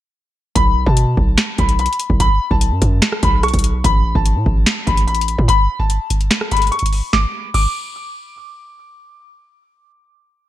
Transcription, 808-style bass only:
0.56 B1
0.86 B2
1.17 B1
1.59 B1
2.10 B1
2.51 B1
2.71 F#2
2.82 F#2
3.23 B1
3.54 B1
3.84 A1
4.15 A1
4.36 A2
4.46 A1
4.87 A1
5.38 A2

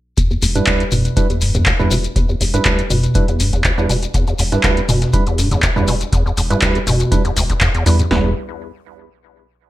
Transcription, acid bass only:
0.17 E2
0.31 E2
0.43 E2
0.56 G2
0.67 D2
0.80 G2
0.92 B2
1.17 E2
1.30 E2
1.42 G2
1.55 E2
1.66 D2
1.80 E2
1.91 B2
2.16 E2
2.29 E2
2.41 E2
2.54 G2
2.66 D2
2.79 G2
2.90 B2
3.15 E2
3.28 E2
3.40 G2
3.53 E2
3.65 D2
3.78 E2
3.90 B2
4.15 E2
4.28 E2
4.39 E2
4.52 G2
4.64 D2
4.77 G2
4.89 B2
5.14 E2
5.27 E2
5.39 G2
5.52 E2
5.63 D2
5.77 E2
5.88 B2
6.13 E2
6.26 E2
6.37 E2
6.51 G2
6.62 D2
6.75 G2
6.87 B2
7.12 E2
7.25 E2
7.37 D2
7.50 E2
7.61 E2
7.75 E2
7.86 E2
8.11 E2

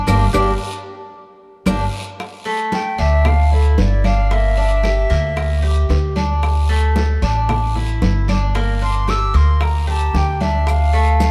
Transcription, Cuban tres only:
0.07 A#3 D4 G4
0.33 A#3 D4 G4
1.66 A#3 D4 G4
2.45 A3
2.98 D4
3.51 E4
4.04 D4
4.31 A#3
4.57 D4
4.83 G4
5.10 A#3
5.63 G4
6.16 D4
6.69 A3
7.22 D4
7.75 E4
8.29 D4
8.55 A#3
8.81 D4
9.08 G4
9.34 A#3
9.87 G4
10.41 D4
10.93 A3

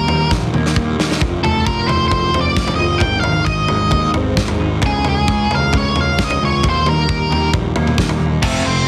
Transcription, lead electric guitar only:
Already playing: A#4
1.44 A4
1.66 A#4
1.87 C5
2.08 C5
2.41 D5
2.75 D#5
2.98 G5
3.20 F5
3.45 D#5
4.86 G#4
5.09 G#4
5.55 F5
5.77 C#5
6.01 F5
6.24 D#5
6.45 C#5
6.69 C5
6.89 A#4
8.44 A3 A4
8.65 C4 C5

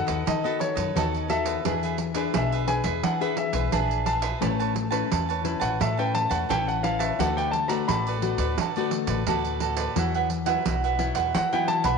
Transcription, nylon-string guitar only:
Already playing: D#3 B3 F#4 A4
0.27 D#3
0.45 B3 F#4 A4
0.96 D#3 B3 F#4 A4
1.29 B3 F#4 A4
1.65 E3 D4 G#4 B4
2.15 D4 G#4 B4
2.35 B2
2.67 D4 G#4 B4
3.03 E3
3.21 D4 G#4 B4
3.72 D4 G#4 B4
4.41 A3 C#4 E4 B4
4.91 C#4 E4 B4
5.11 E3
5.44 C#4 E4 B4
5.80 A3
5.99 C#4 E4 B4
6.49 E3 C#4 E4 B4
6.83 C#4 E4 B4
7.19 D3 A3 B3 F#4
7.69 A3 B3 F#4
7.88 A2
8.22 A3 B3 F#4
8.58 D3
8.77 A3 B3 F#4
9.27 A2 A3 B3 F#4
9.96 E3 F#3 B3 E4
10.46 F#3 B3 E4
10.66 B2
10.98 F#3 B3 E4
11.35 E3
11.53 F#3 B3 E4

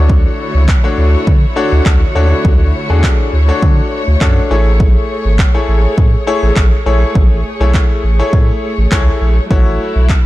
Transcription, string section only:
Already playing: D3 A3 E4 F#4 C#5
4.51 G#4
9.51 F#3 E4

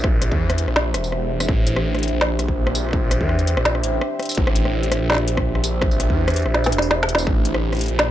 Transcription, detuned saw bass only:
Already playing: A#1
0.32 E2
0.68 A#1
0.95 E1
1.48 A1
2.13 A#1
3.21 E2
3.57 A#1
3.83 A1
4.38 A1
5.02 A#1
6.10 E2
6.46 A#1
6.73 E1
7.27 A1
7.91 A#1

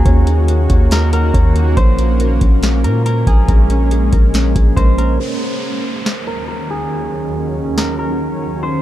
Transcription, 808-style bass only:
0.06 D#2
0.70 D#2
1.34 D#2
1.77 A#1
2.41 A#1
2.84 A#2
3.27 A#1
3.48 A#1
4.13 A#1
4.56 A#1
4.77 A#1

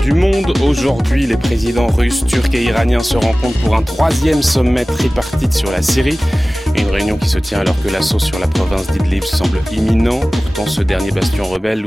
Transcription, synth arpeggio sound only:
0.11 C#4
0.33 F#4
0.44 C#4
0.66 F#4
0.77 C#4
0.99 F#4
1.11 C#4
1.33 F#4
1.44 C#4
1.66 F#4
1.77 C#4
2.00 F#4
2.11 C#4
2.33 F#4
2.44 C#4
2.66 F#4
2.77 C#4
3.00 F#4
3.11 C#4
3.33 F#4
3.44 C#4
3.66 D#4
3.88 A#4
4.00 D#4
4.22 A#4
4.33 D#4
4.55 A#4
4.66 D#4
4.88 A#4
5.00 D#4
5.22 A#4
5.33 D#4
5.55 A#4
5.66 D#4
5.88 A#4
6.00 D#4
6.22 A#4
6.33 D#4
6.55 A#4
6.66 D#4
6.88 A#4
7.00 D#4
7.22 A#4
7.33 D#4
7.55 A#4
7.66 D#4
7.88 A#4
8.00 D#4
8.22 A#4
8.33 D#4
8.55 A#4
8.66 D#4
8.89 A#4
9.00 D#4
9.22 A#4
9.33 D#4
9.55 A#4
9.66 D#4
9.89 A#4
10.00 D#4
10.22 A#4
10.33 D#4
10.55 A#4
10.66 D#4
10.88 G#4
11.00 D#4
11.22 G#4
11.33 D#4

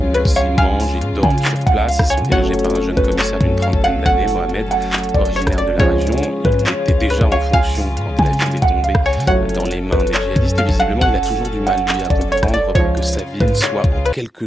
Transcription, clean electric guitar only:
Already playing: C#5
0.36 F5
0.58 G#5
1.23 G#5
1.67 F#5
1.88 F5
2.10 G#5
2.32 C#5
2.97 B4
3.19 C#5
3.84 F5
4.06 F#5
4.71 F#5
5.14 D5
5.36 C#5
5.58 D5
5.79 C#5
6.45 B4
6.67 C#5
7.32 F5
7.54 G#5
8.19 G#5
8.62 F#5
8.84 F5
9.06 G#5
9.28 C#5
9.93 B4
10.14 C#5
10.80 F5
11.01 F#5
11.67 F#5
12.10 D5
12.32 C#5
12.54 D5
12.75 C#5
13.41 B4
13.62 C#5

